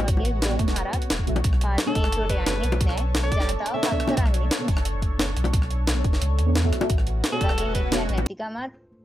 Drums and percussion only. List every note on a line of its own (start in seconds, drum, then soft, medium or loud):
0.08 kick loud
0.08 closed hi-hat medium
0.17 high bongo medium
0.25 closed hi-hat medium
0.42 snare loud
0.42 closed hi-hat medium
0.51 closed hi-hat soft
0.59 kick medium
0.59 closed hi-hat medium
0.68 snare soft
0.68 closed hi-hat soft
0.76 closed hi-hat medium
0.93 kick medium
0.93 closed hi-hat medium
1.02 closed hi-hat soft
1.10 snare loud
1.10 closed hi-hat loud
1.19 kick medium
1.27 closed hi-hat medium
1.36 closed hi-hat soft
1.36 high bongo medium
1.44 kick loud
1.44 closed hi-hat loud
1.53 cross-stick soft
1.61 closed hi-hat medium
1.78 snare loud
1.78 closed hi-hat medium
1.95 kick loud
1.95 closed hi-hat medium
2.04 cross-stick medium
2.12 closed hi-hat medium
2.29 kick medium
2.29 closed hi-hat medium
2.46 snare loud
2.46 closed hi-hat medium
2.64 closed hi-hat medium
2.72 closed hi-hat soft
2.72 high bongo medium
2.81 kick loud
2.81 closed hi-hat medium
2.89 cross-stick soft
2.98 closed hi-hat medium
3.15 snare loud
3.15 closed hi-hat medium
3.32 kick loud
3.32 closed hi-hat medium
3.40 snare soft
3.49 closed hi-hat medium
3.66 closed hi-hat medium
3.83 snare loud
3.83 closed hi-hat medium
3.92 kick medium
4.00 cross-stick soft
4.00 closed hi-hat medium
4.07 cross-stick soft
4.07 closed hi-hat soft
4.07 high bongo medium
4.17 kick loud
4.17 closed hi-hat medium
4.26 cross-stick soft
4.34 closed hi-hat medium
4.51 snare loud
4.51 closed hi-hat medium
4.68 kick loud
4.68 closed hi-hat medium
4.77 cross-stick medium
4.85 closed hi-hat medium
5.02 kick medium
5.02 closed hi-hat medium
5.19 snare loud
5.19 closed hi-hat medium
5.37 closed hi-hat medium
5.44 closed hi-hat soft
5.44 high bongo medium
5.53 kick loud
5.53 closed hi-hat medium
5.62 cross-stick soft
5.71 closed hi-hat medium
5.87 snare loud
5.87 closed hi-hat medium
6.04 kick loud
6.04 closed hi-hat medium
6.13 snare soft
6.22 closed hi-hat medium
6.39 closed hi-hat medium
6.56 snare loud
6.56 closed hi-hat medium
6.64 kick medium
6.73 cross-stick soft
6.73 closed hi-hat medium
6.81 cross-stick soft
6.81 closed hi-hat soft
6.81 high bongo loud
6.90 kick loud
6.90 closed hi-hat medium
6.98 cross-stick soft
7.07 closed hi-hat medium
7.24 snare loud
7.24 closed hi-hat medium
7.41 kick loud
7.41 closed hi-hat medium
7.49 cross-stick medium
7.58 closed hi-hat medium
7.75 kick medium
7.75 closed hi-hat medium
7.92 snare loud
7.92 closed hi-hat medium
8.09 closed hi-hat medium
8.18 closed hi-hat soft
8.18 high bongo medium